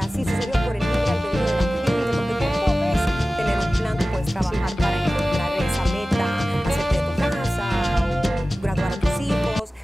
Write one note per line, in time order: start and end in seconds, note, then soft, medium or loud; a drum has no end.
0.01 closed hi-hat medium
0.01 high conga medium
0.01 shekere medium
0.14 0.25 G2 medium
0.14 0.31 E3 medium
0.26 0.38 G2 medium
0.26 0.43 F3 medium
0.26 0.43 A#3 medium
0.26 0.44 D4 medium
0.26 closed hi-hat soft
0.26 high conga medium
0.26 low conga medium
0.26 claves medium
0.26 shekere soft
0.41 0.49 G3 medium
0.41 closed hi-hat soft
0.41 shekere medium
0.53 1.01 A#1 loud
0.53 0.71 F3 medium
0.53 0.70 F3 medium
0.53 0.70 A3 medium
0.53 0.71 D4 medium
0.53 0.66 F4 loud
0.53 0.68 F5 medium
0.53 kick medium
0.53 closed hi-hat medium
0.53 low conga loud
0.53 shekere medium
0.79 0.98 D3 medium
0.79 0.97 F3 medium
0.79 0.97 A3 medium
0.79 1.37 D4 loud
0.79 0.97 D4 medium
0.79 1.36 D5 medium
0.79 snare medium
0.79 closed hi-hat soft
0.79 claves medium
0.93 high conga loud
0.93 shekere soft
1.06 1.19 F2 loud
1.06 1.24 E3 medium
1.06 closed hi-hat medium
1.06 shekere medium
1.20 muted fingered electric bass stroke soft
1.33 1.57 A1 loud
1.33 1.51 D3 medium
1.33 1.47 F3 medium
1.33 1.47 A3 medium
1.33 1.86 C4 medium
1.33 1.46 D4 medium
1.33 1.87 C5 medium
1.33 snare soft
1.33 closed hi-hat soft
1.33 high conga medium
1.33 claves medium
1.33 shekere soft
1.47 1.64 A3 soft
1.47 1.63 D4 medium
1.47 closed hi-hat soft
1.47 shekere medium
1.60 1.77 F3 loud
1.60 kick medium
1.60 closed hi-hat medium
1.60 high conga medium
1.60 claves medium
1.60 shekere medium
1.74 snare soft
1.74 high conga medium
1.86 2.33 A#2 medium
1.86 2.03 C3 medium
1.86 2.03 F3 medium
1.86 2.03 A3 medium
1.86 2.36 A#3 medium
1.86 2.04 D4 medium
1.86 2.37 A#4 medium
1.86 snare medium
1.86 closed hi-hat medium
1.86 high conga loud
1.86 shekere medium
1.99 claves medium
1.99 shekere soft
2.12 2.30 D3 medium
2.12 closed hi-hat medium
2.12 high conga medium
2.12 shekere medium
2.40 2.52 A1 medium
2.40 2.57 E3 medium
2.40 2.56 F3 medium
2.40 2.56 A3 medium
2.40 2.90 D4 loud
2.40 2.57 D4 medium
2.40 2.90 D5 medium
2.40 closed hi-hat soft
2.40 high conga medium
2.40 low conga medium
2.40 claves medium
2.40 shekere soft
2.53 snare soft
2.53 closed hi-hat soft
2.53 shekere medium
2.67 2.90 G2 medium
2.67 2.75 D3 medium
2.67 kick loud
2.67 snare soft
2.67 closed hi-hat medium
2.67 low conga medium
2.67 shekere medium
2.80 2.97 E3 medium
2.93 3.05 D2 medium
2.93 3.06 F3 medium
2.93 3.07 A3 medium
2.93 3.06 D4 medium
2.93 3.06 F4 loud
2.93 3.06 F5 medium
2.93 kick medium
2.93 snare medium
2.93 closed hi-hat medium
2.93 claves medium
3.07 3.23 C3 medium
3.07 3.23 A3 soft
3.07 3.23 D4 soft
3.07 4.09 F4 medium
3.07 4.10 F5 medium
3.07 kick medium
3.07 high conga loud
3.07 shekere soft
3.19 3.31 D2 loud
3.19 closed hi-hat medium
3.19 shekere medium
3.33 3.50 D3 medium
3.33 muted fingered electric bass stroke soft
3.45 3.58 A#1 medium
3.45 3.62 F3 medium
3.45 3.62 A3 medium
3.45 3.63 D4 medium
3.45 snare soft
3.45 closed hi-hat medium
3.45 high conga medium
3.45 claves medium
3.45 shekere soft
3.59 3.94 A1 medium
3.59 3.77 D3 medium
3.59 closed hi-hat medium
3.59 shekere medium
3.73 kick medium
3.73 closed hi-hat medium
3.73 high conga medium
3.73 claves medium
3.73 shekere medium
3.86 4.03 C3 medium
3.86 high conga medium
3.99 4.23 A#1 medium
3.99 4.15 F3 medium
3.99 4.15 A3 medium
3.99 4.16 D4 medium
3.99 snare medium
3.99 closed hi-hat medium
3.99 high conga loud
3.99 shekere medium
4.13 4.29 D3 medium
4.13 closed hi-hat soft
4.13 claves medium
4.13 shekere soft
4.27 closed hi-hat medium
4.27 high conga medium
4.27 shekere loud
4.39 4.51 A#1 medium
4.39 snare medium
4.39 low conga medium
4.52 4.64 A#1 medium
4.52 4.68 F3 medium
4.52 4.69 A3 medium
4.52 4.69 D4 medium
4.52 closed hi-hat medium
4.52 high conga medium
4.52 low conga medium
4.52 claves medium
4.52 shekere soft
4.66 4.74 G3 medium
4.66 closed hi-hat medium
4.66 shekere medium
4.78 5.26 G1 loud
4.78 4.95 F3 medium
4.78 4.96 F3 medium
4.78 4.96 A#3 medium
4.78 4.96 D4 medium
4.78 5.10 F4 loud
4.78 5.08 F5 medium
4.78 kick medium
4.78 closed hi-hat medium
4.78 low conga loud
4.78 shekere medium
5.05 5.22 D3 medium
5.05 5.19 F3 medium
5.05 5.19 A#3 medium
5.05 5.18 D4 medium
5.05 5.63 D4 loud
5.05 5.62 D5 medium
5.05 snare medium
5.05 closed hi-hat medium
5.05 claves medium
5.19 5.36 A#3 soft
5.19 5.35 D4 soft
5.19 high conga medium
5.19 shekere soft
5.32 5.45 D2 medium
5.32 5.48 F3 medium
5.32 closed hi-hat medium
5.32 shekere medium
5.47 muted fingered electric bass stroke soft
5.59 5.83 F1 loud
5.59 5.75 D3 medium
5.59 5.75 F3 medium
5.59 5.76 A#3 medium
5.59 6.13 C4 medium
5.59 5.76 D4 medium
5.59 6.13 C5 medium
5.59 closed hi-hat soft
5.59 high conga medium
5.59 claves medium
5.59 shekere soft
5.72 closed hi-hat soft
5.72 shekere medium
5.85 6.02 F3 medium
5.85 kick medium
5.85 closed hi-hat medium
5.85 high conga medium
5.85 claves medium
5.85 shekere medium
6.11 6.59 G2 medium
6.11 6.29 C3 medium
6.11 6.28 F3 medium
6.11 6.28 A#3 medium
6.11 6.63 A#3 medium
6.11 6.29 D4 medium
6.11 snare medium
6.11 closed hi-hat medium
6.11 high conga loud
6.11 shekere medium
6.16 6.64 A#4 medium
6.25 snare soft
6.25 claves medium
6.25 shekere soft
6.38 6.56 D3 medium
6.38 closed hi-hat medium
6.38 high conga medium
6.38 shekere medium
6.53 low conga medium
6.64 6.77 F1 medium
6.64 6.81 E3 medium
6.64 6.81 F3 medium
6.64 6.81 A#3 medium
6.64 6.81 D4 medium
6.64 closed hi-hat medium
6.64 high conga medium
6.64 low conga medium
6.64 claves medium
6.64 shekere soft
6.69 7.17 D4 medium
6.69 7.17 D5 medium
6.78 closed hi-hat soft
6.78 shekere medium
6.90 7.15 E2 medium
6.90 6.99 D3 medium
6.90 kick loud
6.90 closed hi-hat medium
6.90 low conga medium
6.90 shekere medium
7.04 7.21 E3 medium
7.17 7.30 C2 medium
7.17 7.31 F3 medium
7.17 7.30 A#3 medium
7.17 7.29 D4 medium
7.17 snare medium
7.17 closed hi-hat medium
7.17 claves medium
7.22 7.27 D4 medium
7.22 7.28 D5 medium
7.30 7.47 C3 medium
7.30 7.47 A#3 soft
7.30 7.47 D4 soft
7.30 8.34 F4 medium
7.30 high conga loud
7.30 shekere soft
7.36 8.35 F5 medium
7.44 7.57 A#1 medium
7.44 closed hi-hat medium
7.44 shekere medium
7.58 7.74 A#2 medium
7.58 muted fingered electric bass stroke soft
7.70 7.83 G1 medium
7.70 7.84 F3 medium
7.70 7.85 A#3 medium
7.70 7.84 D4 medium
7.70 closed hi-hat medium
7.70 high conga medium
7.70 claves medium
7.70 shekere soft
7.84 8.19 F1 medium
7.84 8.00 D3 medium
7.84 8.01 A#3 soft
7.84 8.00 D4 soft
7.84 closed hi-hat medium
7.84 shekere medium
7.97 kick medium
7.97 closed hi-hat medium
7.97 high conga medium
7.97 claves medium
7.97 shekere medium
8.11 8.27 C3 medium
8.11 snare soft
8.11 high conga medium
8.23 8.47 G1 medium
8.23 8.40 F3 medium
8.23 8.40 A#3 medium
8.23 8.41 D4 medium
8.23 snare medium
8.23 closed hi-hat medium
8.23 high conga loud
8.23 shekere medium
8.37 8.53 D3 medium
8.37 snare soft
8.37 closed hi-hat medium
8.37 claves medium
8.37 shekere soft
8.51 closed hi-hat medium
8.51 high conga medium
8.51 shekere medium
8.63 8.75 G1 medium
8.63 8.80 E3 medium
8.63 low conga medium
8.76 8.89 A1 medium
8.76 8.93 F3 medium
8.76 8.93 A#3 medium
8.76 8.94 D4 medium
8.76 snare soft
8.76 closed hi-hat medium
8.76 high conga medium
8.76 low conga medium
8.76 claves medium
8.76 shekere soft
8.90 8.98 G3 medium
8.90 closed hi-hat medium
8.90 shekere medium
9.03 9.49 A#1 loud
9.03 9.19 F3 medium
9.03 9.20 D4 medium
9.03 9.17 D4 medium
9.03 9.16 D5 medium
9.03 muted clean electric guitar stroke medium
9.03 kick medium
9.03 closed hi-hat medium
9.03 low conga medium
9.03 shekere medium
9.16 high conga medium
9.28 9.46 D3 medium
9.28 9.43 F3 medium
9.28 9.43 A3 medium
9.28 9.60 D4 medium
9.28 9.42 D4 medium
9.28 9.60 D5 medium
9.28 snare medium
9.28 closed hi-hat soft
9.28 claves medium
9.44 9.60 A3 soft
9.44 9.59 D4 soft
9.44 high conga medium
9.44 shekere soft
9.56 9.60 F2 loud
9.56 9.60 A3 medium
9.56 shekere medium